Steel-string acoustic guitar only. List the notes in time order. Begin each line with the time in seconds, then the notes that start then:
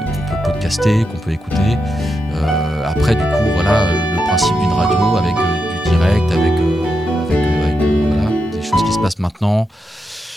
0.06 G2 D3 G3 B3 D4 G4
0.53 G3 B3 D4 G4
1.02 G3 B3 D4 G4
1.50 G2 D3 G3 B3 D4 G4
1.99 G3 B3 D4 G4
2.49 G3 B3 D4 G4
2.96 D3 A3 D4 F#4
3.44 D3 A3 D4 F#4
3.68 A3 D4 F#4
3.93 D3 A3 D4 F#4
4.41 D3 A3 D4 F#4
4.89 D3 A3 D4 F#4
5.37 D3 A3 D4 F#4
5.85 E2 B2 E3 G3 B3 F#4
6.33 E3 G3 B3 F#4
6.82 E3 G3 B3 F#4
7.07 E3 G3 B3 F#4
7.30 D3 A3 D4 F#4
7.79 D3 A3 D4 F#4
8.02 A3 D4 F#4
8.27 D3 A3 D4 F#4
8.74 A2 E3 A3 C#4 A4